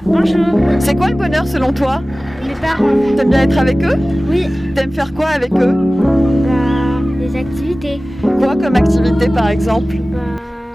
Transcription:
Already playing: C#2
0.06 F#3 G#3 D#4
0.11 E4
0.53 G#3 B3
0.58 C#2 C#4 F4
2.79 G#3 B3 C#4 G#4
3.27 F#3 A3
3.31 C#2 C#4
3.36 E4
5.51 F#3 A3 C#4
5.55 F#4
5.99 G#3 B3
6.04 C#2 C#4 E4
8.23 G#3 B3 C#4
8.28 F#4
8.73 F#3 G#3
8.77 C#2 D#4 E4

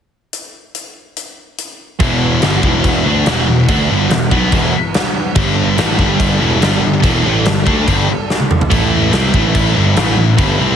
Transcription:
0.33 closed hi-hat
0.75 closed hi-hat
1.17 closed hi-hat
1.58 closed hi-hat
1.99 E1 E2 B2 E3 B3 F#4, kick, crash
2.42 G1 G2 D3 G3, snare, crash
2.63 E1 E2 B2 E3, kick
2.84 kick, crash
3.06 D2 D3 A3 D4
3.26 E1 E2 B2 E3, snare, crash
3.48 E1 E2 B2
3.68 D2 D3 A3 D4, kick, crash
3.89 G1 G2 D3 G3
4.10 E1 E2 B2, snare, crash
4.31 B1 B2 F#3 B3, kick
4.52 E1 E2 B2 E3, kick, crash
4.94 snare, crash
5.35 G1 G2 D3 G3 D4 A4, kick, crash
5.77 A1 A2 E3 A3, snare, crash
5.98 G1 G2 D3 G3, kick
6.20 kick, crash
6.40 E1 E2 B2 E3
6.60 G1 G2 D3 G3, snare, crash
6.81 G1 G2 D3
7.02 E1 E2 B2 E3, kick, crash
7.23 A1 A2 E3 A3
7.45 G1 G2 D3, snare, crash
7.66 D2 D3 A3 D4, kick
7.87 G1 G2 D3 G3, kick, crash
8.30 snare
8.40 high tom
8.51 mid tom
8.61 floor tom
8.71 A1 A2 E3 A3 E4 B4, kick, crash
9.12 C2 C3 G3 C4, snare, crash
9.34 A1 A2 E3 A3, kick
9.55 kick, crash
9.75 G1 G2 D3 G3
9.96 A1 A2 E3 A3, snare, crash
10.17 A1 A2 E3
10.38 G1 G2 D3 G3, kick, crash
10.59 C2 C3 G3 C4

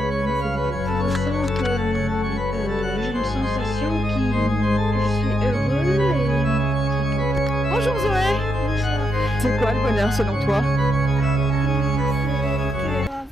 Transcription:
Already playing: C#2 C#3
0.10 C#5
0.26 B4
0.41 F5
0.56 B4
0.71 F#1 F#2 C#5
0.87 A4
0.99 C#4 C#5
1.15 B4
1.32 C#5
1.47 A4
1.62 F#5
1.77 A4
1.93 C#3 C#5
2.08 A4
2.23 C#4 C#5
2.37 B4
2.52 C#5
2.68 A4
2.82 F#5
2.97 A4
3.13 G#1 G#2 C5
3.27 G#4
3.42 G#3 C5
3.59 A4
3.74 C5
3.89 G#4
4.03 D#5
4.17 G#4
4.32 D#3 C5
4.49 G#4
4.62 G#3 C5
4.77 A4
4.92 C5
5.07 G#4
5.22 D#5
5.37 G#4
5.52 C#2 C#3 C#5
5.68 G#4
5.83 G#3 C#5
5.99 B4
6.13 C#5
6.28 G#4
6.44 E5
6.59 G#4
6.74 C#4 C#5
6.88 G#4
7.03 G#3 C#5
7.19 B4
7.34 C#5
7.49 G#4
7.64 E5
7.78 G#4
7.94 G#1 G#2 C5
8.08 G#4
8.23 G#3 C5
8.39 A4
8.53 C5
8.67 G#4
8.83 F#5
8.97 G#4
9.12 D#3 C5
9.27 G#4
9.43 G#3 C5
9.57 A4
9.73 C5
9.86 G#4
10.02 F#5
10.16 G#4
10.32 C#2 C#3 C#5
10.48 G#4
10.62 G#3 C#5
10.78 B4
10.92 C#5
11.07 G#4
11.22 E5
11.36 G#4
11.51 C#4 C#5
11.66 G#4
11.82 G#3 C#5
11.97 B4
12.12 C#5
12.27 G#4
12.42 E5
12.58 G#4
12.73 F#1 F#2 C#5
12.87 A4
13.02 A3 C#5

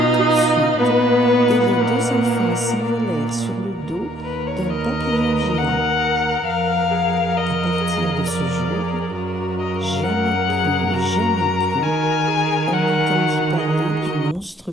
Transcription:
Already playing: B2 D#4 D#5
0.30 F5
0.79 A#2 B3 B4 F#5
1.81 A#3 A#4
2.80 D5
3.76 D#2 A#4
4.24 B4
4.47 C#5
4.69 A#4 D#5
5.13 B4
5.56 A#4 F#5
6.46 F2 A#4 F5
6.91 G#4
7.36 A#4 D#5
7.81 G#4
8.25 A#4 D5
8.70 G#4
9.15 F#2 F#4 A#4
9.59 D#5
9.83 F5
10.03 A#4 F#5
10.49 G#4
10.93 F#4 A#5
11.82 D#3 A#4 G#5
12.28 G#4
12.71 A#4 F#5
13.15 F#4
13.58 G#4 D#5
14.02 F#4

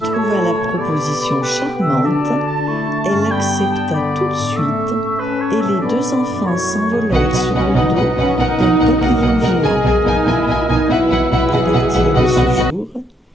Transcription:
Already playing: A2 A3 E4 C#5 E5 A5
0.14 F#4 C#5
0.36 E4
0.57 B2 A4
0.65 A3
0.70 G4
0.74 B3 G4 A4 D5
0.81 B5
1.21 D5
1.41 B4 G5
1.82 E5
1.86 D3
1.91 A3
1.95 F#4
2.00 D4 A4
2.04 F#4 D5 A5
2.47 A5
2.68 A3 E4 C#6
2.88 D4
3.08 G2 C#4
3.17 B3
3.21 D4
3.26 G3 B3 A4
3.31 G5 B5
3.52 G5
3.72 A5
3.93 D3 D5 B5
4.38 A2
4.43 A3
4.47 C#4
4.52 A4
4.56 A3 E5 C#6
5.18 C#4 B4 A5
5.41 C#5
5.61 B2 E5
5.70 A3
5.74 D4
5.79 B3 D4 A4 D5 B5
6.30 F#2
6.34 F#3
6.38 E4
6.43 F#3 E4 A#4 C#5 C#6
6.92 B2 G#4
6.99 F#3
7.03 D#4
7.08 B2 F#3 D#4 B4
7.12 B1 F#4 B4 D#5 F#5
7.32 B1 B2 B4 D#5 F#5
7.54 B1 B2 C#4 B4 D#5 F#5
7.74 B1 B2 F#3 D#4 B4 D#5 F#5
7.96 B1 B2 B4 D#5 F#5
8.09 D#4
8.17 B1 B2 C#4 B4 D#5 F#5
8.22 B2
8.26 F#3
8.31 D#4
8.35 B1 B2 F#3 D#4 A#4 D#5
8.39 D#4 A#4 F#5
8.59 B1 B2 A#4 D#5 F#5
8.80 B1 B2 A#4 D#5 F#5
9.00 B1 B2 F#3 A#3 D#4 A#4 D#5 F#5
9.22 B1 B2 A#4 D#5 F#5
9.33 G#3
9.42 B1 B2 A#4 D#5 F#5
9.47 B2
9.51 A#3
9.56 D#4
9.61 B2 G#4 A#4 D#5 G#5
9.65 B1 A#3 D#5
9.84 B1 B2 A#4 D#5 G#5
10.04 B1 B2 D#4 A#4 D#5 G#5
10.26 B1 B2 E4 A#4 D#5 G#5
10.47 B1 B2 A#4 D#5 G#5
10.60 E4
10.69 B1 B2 D#4 A#4 D#5 G#5
10.77 B3
10.82 E4
10.86 B1 B2 F#3 E4 F#4 F#5
10.90 E4 B4 E5 F#5
11.10 B1 B2 B4 E5 F#5
11.31 B1 B2 E4 B4 E5 F#5
11.52 B1 B2 F#3 E4 G#4 B4 E5 F#5
11.74 B1 B2 B4 E5 F#5
11.94 B1 B2 B4 E5 F#5
12.02 B3
12.07 D#4
12.11 B1 F#4 B4 D#5 F#5
12.16 B2 F#3 D#4 F#4 B4 D#5
12.36 B1 B2 B4 D#5 F#5
12.56 B1 B2 F#4 B4 D#5 F#5

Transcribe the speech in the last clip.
trouva la proposition charmante, elle accepta tout de suite, et les deux enfants s'envolèrent sur le dos d'un papillon géant. À partir de ce jour,